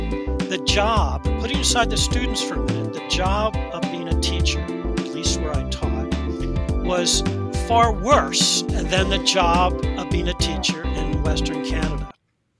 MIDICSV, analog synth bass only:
0, 0, Header, 1, 2, 480
1, 0, Start_track
1, 0, Key_signature, 0, "minor"
1, 0, Tempo, 571429
1, 1775, Time_signature, 4, 2, 24, 8
1, 10172, End_track
2, 0, Start_track
2, 0, Title_t, "Analog synth bass"
2, 0, Program_c, 0, 38
2, 0, Note_on_c, 0, 33, 105
2, 112, Note_off_c, 0, 33, 0
2, 226, Note_on_c, 0, 36, 82
2, 300, Note_off_c, 0, 36, 0
2, 573, Note_on_c, 0, 36, 87
2, 739, Note_off_c, 0, 36, 0
2, 811, Note_on_c, 0, 38, 100
2, 978, Note_off_c, 0, 38, 0
2, 1051, Note_on_c, 0, 38, 100
2, 1218, Note_off_c, 0, 38, 0
2, 1291, Note_on_c, 0, 36, 98
2, 1458, Note_off_c, 0, 36, 0
2, 1531, Note_on_c, 0, 31, 100
2, 1698, Note_off_c, 0, 31, 0
2, 1771, Note_on_c, 0, 33, 118
2, 1938, Note_off_c, 0, 33, 0
2, 2147, Note_on_c, 0, 33, 96
2, 2221, Note_off_c, 0, 33, 0
2, 2251, Note_on_c, 0, 45, 105
2, 2418, Note_off_c, 0, 45, 0
2, 2628, Note_on_c, 0, 33, 91
2, 2701, Note_off_c, 0, 33, 0
2, 2734, Note_on_c, 0, 36, 94
2, 2900, Note_off_c, 0, 36, 0
2, 3452, Note_on_c, 0, 38, 91
2, 3876, Note_off_c, 0, 38, 0
2, 4067, Note_on_c, 0, 33, 92
2, 4141, Note_off_c, 0, 33, 0
2, 4415, Note_on_c, 0, 36, 88
2, 4580, Note_off_c, 0, 36, 0
2, 4653, Note_on_c, 0, 36, 93
2, 4819, Note_off_c, 0, 36, 0
2, 4894, Note_on_c, 0, 38, 96
2, 5060, Note_off_c, 0, 38, 0
2, 5136, Note_on_c, 0, 38, 94
2, 5301, Note_off_c, 0, 38, 0
2, 5375, Note_on_c, 0, 29, 98
2, 5540, Note_off_c, 0, 29, 0
2, 5616, Note_on_c, 0, 31, 111
2, 5781, Note_off_c, 0, 31, 0
2, 5993, Note_on_c, 0, 31, 103
2, 6065, Note_off_c, 0, 31, 0
2, 6097, Note_on_c, 0, 43, 105
2, 6262, Note_off_c, 0, 43, 0
2, 6473, Note_on_c, 0, 41, 92
2, 6545, Note_off_c, 0, 41, 0
2, 6576, Note_on_c, 0, 31, 84
2, 6741, Note_off_c, 0, 31, 0
2, 7296, Note_on_c, 0, 31, 90
2, 7461, Note_off_c, 0, 31, 0
2, 7538, Note_on_c, 0, 33, 117
2, 7702, Note_off_c, 0, 33, 0
2, 7914, Note_on_c, 0, 33, 95
2, 7985, Note_off_c, 0, 33, 0
2, 8015, Note_on_c, 0, 36, 97
2, 8181, Note_off_c, 0, 36, 0
2, 8494, Note_on_c, 0, 33, 96
2, 8659, Note_off_c, 0, 33, 0
2, 8732, Note_on_c, 0, 36, 87
2, 8899, Note_off_c, 0, 36, 0
2, 9107, Note_on_c, 0, 36, 101
2, 9180, Note_off_c, 0, 36, 0
2, 9210, Note_on_c, 0, 29, 91
2, 9304, Note_off_c, 0, 29, 0
2, 9349, Note_on_c, 0, 31, 88
2, 9422, Note_off_c, 0, 31, 0
2, 9452, Note_on_c, 0, 33, 121
2, 9619, Note_off_c, 0, 33, 0
2, 9827, Note_on_c, 0, 33, 100
2, 9900, Note_off_c, 0, 33, 0
2, 9931, Note_on_c, 0, 31, 98
2, 10098, Note_off_c, 0, 31, 0
2, 10172, End_track
0, 0, End_of_file